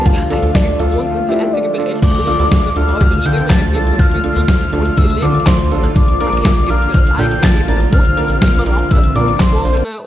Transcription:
Already playing: analog synth pad F4
0.06 analog synth bass D2, analog synth pad D3 F3 A3, soft synth lead F5, kick, closed hi-hat
0.18 closed hi-hat
0.30 grand piano D4 F4 A4, closed hi-hat
0.43 analog synth bass D2, closed hi-hat
0.55 analog synth bass D2, soft synth lead D5, kick, snare, closed hi-hat
0.67 closed hi-hat
0.79 analog synth bass D2, grand piano D4 F4 A4, soft synth lead F5, closed hi-hat
0.92 closed hi-hat
1.04 soft synth lead F5
1.29 grand piano D4 F4 G4, soft synth lead E5
1.53 soft synth lead D5
1.78 grand piano D4 F4 A4
2.02 analog synth bass D2, analog synth pad D3 F3 A3 F4, soft synth lead D6, kick, closed hi-hat, crash
2.15 closed hi-hat
2.27 grand piano D4 F4 A4, closed hi-hat
2.39 analog synth bass D2, closed hi-hat
2.52 analog synth bass D2, kick, snare, closed hi-hat
2.64 closed hi-hat
2.76 analog synth bass D2, grand piano D4 F4 A4, soft synth lead F6, closed hi-hat
2.89 closed hi-hat
3.01 analog synth bass D2, kick, closed hi-hat
3.13 closed hi-hat
3.25 analog synth bass D3, grand piano D4 F4 A4, soft synth lead G6, closed hi-hat
3.38 closed hi-hat
3.50 analog synth bass D2, soft synth lead A6, kick, snare, clap, closed hi-hat
3.63 closed hi-hat
3.75 analog synth bass C2, grand piano D4 F4 A4, soft synth lead A6, closed hi-hat
3.87 closed hi-hat
3.99 analog synth bass D2, soft synth lead F6, kick, closed hi-hat
4.11 closed hi-hat
4.24 grand piano D4 F4 A4, closed hi-hat
4.36 analog synth bass D2, closed hi-hat
4.48 analog synth bass D2, soft synth lead F6, kick, snare, closed hi-hat
4.61 closed hi-hat
4.73 analog synth bass D2, grand piano D4 F4 A4, soft synth lead F6, closed hi-hat
4.85 closed hi-hat
4.97 analog synth bass D2, soft synth lead E6, kick, closed hi-hat
5.10 closed hi-hat
5.22 analog synth bass D3, grand piano D4 F4 A4, soft synth lead D6, closed hi-hat
5.34 closed hi-hat
5.46 analog synth bass D2, soft synth lead C6, kick, snare, clap, closed hi-hat
5.59 closed hi-hat
5.71 analog synth bass A1, grand piano D4 F4 A4, closed hi-hat
5.83 closed hi-hat
5.96 analog synth bass A#1, analog synth pad F3 A#3, soft synth lead D6, kick, closed hi-hat
6.08 closed hi-hat
6.20 grand piano D4 F4 A#4, closed hi-hat
6.33 analog synth bass A#1, closed hi-hat
6.45 analog synth bass A#1, kick, snare, closed hi-hat
6.58 closed hi-hat
6.69 analog synth bass A#1, grand piano D4 F4 A#4, soft synth lead F6, closed hi-hat
6.82 closed hi-hat
6.94 analog synth bass A#1, kick, closed hi-hat
7.07 closed hi-hat
7.19 analog synth bass A#2, grand piano D4 F4 A4, soft synth lead G6, closed hi-hat
7.31 closed hi-hat
7.43 analog synth bass A#1, soft synth lead A6, kick, snare, clap, closed hi-hat
7.56 closed hi-hat
7.68 analog synth bass A1, grand piano D4 F4 A#4, soft synth lead A6, closed hi-hat
7.80 closed hi-hat
7.93 analog synth bass A#1, analog synth pad C4, soft synth lead F6, kick, closed hi-hat
8.05 closed hi-hat
8.17 grand piano D4 F4 A#4, closed hi-hat
8.29 analog synth bass A#1, closed hi-hat
8.42 analog synth bass A#1, soft synth lead F6, kick, snare, closed hi-hat
8.54 closed hi-hat
8.66 analog synth bass A#1, grand piano D4 F4 A#4, soft synth lead F6, closed hi-hat
8.79 closed hi-hat
8.91 analog synth bass A#1, soft synth lead E6, kick, closed hi-hat
9.04 closed hi-hat
9.15 analog synth bass A#2, grand piano D4 F4 A#4, soft synth lead D6, closed hi-hat
9.28 closed hi-hat
9.40 analog synth bass A#1, soft synth lead C6, kick, snare, clap, closed hi-hat
9.53 closed hi-hat
9.65 analog synth bass A#1, grand piano D4 F4 C5, open hi-hat
9.77 closed hi-hat

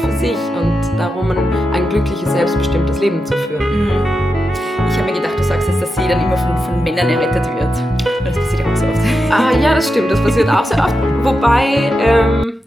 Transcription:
Already playing: grand piano A2 A3 C#4 E4 A4, alto saxophone E4
0.03 fingered electric bass C#2, grand piano A3 C#4 E4 A4
0.20 alto saxophone E4
0.35 alto saxophone C#4
0.63 fingered electric bass A1
0.92 fingered electric bass A2
1.22 fingered electric bass A1
1.36 fingered electric bass B1, grand piano A3 C#4 E4 A4
1.51 fingered electric bass C#2, grand piano C#3 G#3 C#4 E4 G#4
1.96 fingered electric bass C#2
2.11 muted fingered electric bass stroke
2.25 fingered electric bass C#3, grand piano G#3 C#4 E4 G#4
2.40 grand piano G#3 C#4 E4 G#4
2.56 fingered electric bass C#2
2.70 fingered electric bass C#2
3.30 fingered electric bass C#3, alto saxophone B4
3.60 fingered electric bass C#2, alto saxophone G#4
3.74 fingered electric bass E1
3.89 fingered electric bass F#1, grand piano A3 C#4 F#4 G#4
4.05 alto saxophone F#4
4.19 fingered electric bass F#1
4.34 alto saxophone E4
4.49 alto saxophone F#4
4.78 fingered electric bass A1, grand piano A3 C#4 F#4 G#4
5.09 alto saxophone G#4
5.38 fingered electric bass F#1
5.67 fingered electric bass F#2
5.97 fingered electric bass B1, grand piano B2 B3 E4 F#4 B4
6.12 fingered electric bass A1
6.27 fingered electric bass B1
6.72 fingered electric bass B1
7.01 fingered electric bass B2, grand piano B3 E4 F#4 B4
7.16 grand piano B3 E4 F#4 B4
7.31 fingered electric bass B1
7.61 fingered electric bass B1
7.76 fingered electric bass B2
7.90 fingered electric bass B1
8.06 alto saxophone B4
8.20 fingered electric bass B1
8.35 fingered electric bass F#1, alto saxophone G#4
8.50 fingered electric bass G#1
8.64 fingered electric bass A1, grand piano A2 A3 C#4 E4 A4, alto saxophone F#4
8.80 alto saxophone E4
8.95 fingered electric bass A1
9.10 alto saxophone D#4
9.41 alto saxophone E4
9.53 fingered electric bass C#2, grand piano A3 C#4 E4 A4
9.70 alto saxophone E4
9.85 alto saxophone C#4
10.13 fingered electric bass A1
10.43 fingered electric bass A2
10.73 fingered electric bass A1
10.86 fingered electric bass B1, grand piano A3 C#4 E4 A4
11.01 fingered electric bass C#2, grand piano C#3 G#3 C#4 E4 G#4
11.47 fingered electric bass C#2
11.75 fingered electric bass C#3, grand piano G#3 C#4 E4 G#4
11.90 grand piano G#3 C#4 E4 G#4
12.06 fingered electric bass C#2
12.21 fingered electric bass C#2

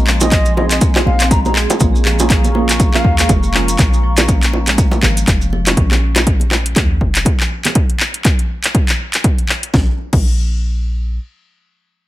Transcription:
Already playing: 808-style bass A#1, analog synth pad D#5 G#5 C6
0.07 marimba F3, clap
0.20 synth stab C4 D#4 F#4 G#4, bansuri D#5, closed hi-hat, high bongo, low bongo, maracas
0.32 kick, clap, closed hi-hat, maracas
0.45 closed hi-hat, maracas
0.56 marimba F3, synth stab C4 D#4 F#4 G#4, bansuri D#5, high bongo, low bongo
0.71 marimba C4, bansuri D#5, clap, closed hi-hat, maracas
0.81 marimba A#3, kick, closed hi-hat, maracas
0.95 synth stab C4 D#4 F#4 G#4, clap, high bongo, maracas
1.06 808-style bass A#1, bansuri F5, low bongo
1.20 marimba C4, clap, closed hi-hat, maracas
1.31 marimba G#3, bansuri A#5, kick, closed hi-hat, maracas
1.45 synth stab C4 D#4 F#4 G#4, bansuri A#5, low bongo, maracas
1.56 marimba G#4, clap
1.70 closed hi-hat, high bongo, maracas
1.80 808-style bass A#1, synth stab A#3 C#4 F4 G#4, marimba A#3, analog synth pad G#4 F5 A#5 C#6, kick, closed hi-hat, maracas
1.96 maracas
2.05 marimba F3, clap, low bongo
2.19 synth stab A#3 C#4 F4 G#4, closed hi-hat, high bongo, maracas
2.30 kick, clap, closed hi-hat, maracas
2.44 closed hi-hat, low bongo, maracas
2.55 marimba F3, synth stab A#3 C#4 F4 G#4, high bongo
2.69 marimba C#4, clap, closed hi-hat, maracas
2.80 marimba A#3, kick, closed hi-hat, maracas
2.94 synth stab A#3 C#4 F4 G#4, bansuri F5, clap, low bongo, maracas
3.04 808-style bass D#2, kick
3.19 marimba G#3, synth stab A#3 C#4 F4 G#4, bansuri F5, clap, closed hi-hat, maracas
3.29 808-style bass F1, marimba A#3, kick, closed hi-hat, low bongo, maracas
3.43 maracas
3.54 marimba F3, synth stab A#3 C#4 F4 G#4, clap
3.68 closed hi-hat, maracas
3.78 808-style bass A#1, kick, clap, closed hi-hat, low bongo, maracas
3.93 maracas
4.04 marimba F3
4.17 marimba C#4, clap, closed hi-hat, high bongo, low bongo, maracas
4.28 marimba A#3, kick, closed hi-hat, maracas
4.42 clap, closed hi-hat, maracas
4.53 high bongo
4.67 marimba G#3, clap, closed hi-hat, low bongo, maracas
4.78 marimba A#3, kick, closed hi-hat, maracas
4.91 high bongo, maracas
5.03 808-style bass G#1, marimba F3, clap, low bongo
5.17 closed hi-hat, maracas
5.28 808-style bass F1, kick, clap, closed hi-hat, maracas
5.41 maracas
5.53 marimba F3, low bongo
5.67 marimba C#4, clap, closed hi-hat, high bongo, maracas
5.77 808-style bass A#1, kick, closed hi-hat
5.91 clap, low bongo
6.16 clap, closed hi-hat, high bongo
6.27 kick, closed hi-hat
6.40 closed hi-hat, low bongo
6.51 clap, high bongo
6.66 closed hi-hat
6.76 808-style bass D#2, kick, clap, closed hi-hat, low bongo
7.01 808-style bass F1, kick
7.15 clap, closed hi-hat
7.25 kick, closed hi-hat, low bongo
7.40 clap
7.65 clap, closed hi-hat, low bongo
7.75 kick, closed hi-hat
7.90 closed hi-hat
8.00 clap
8.14 closed hi-hat
8.25 kick, clap, closed hi-hat
8.39 closed hi-hat
8.64 clap, closed hi-hat
8.75 kick, closed hi-hat
8.89 clap, closed hi-hat
9.14 clap, closed hi-hat
9.24 kick, closed hi-hat
9.38 closed hi-hat
9.49 clap
9.63 closed hi-hat
9.74 808-style bass A#1, kick, snare
10.13 808-style bass A#1, kick, crash

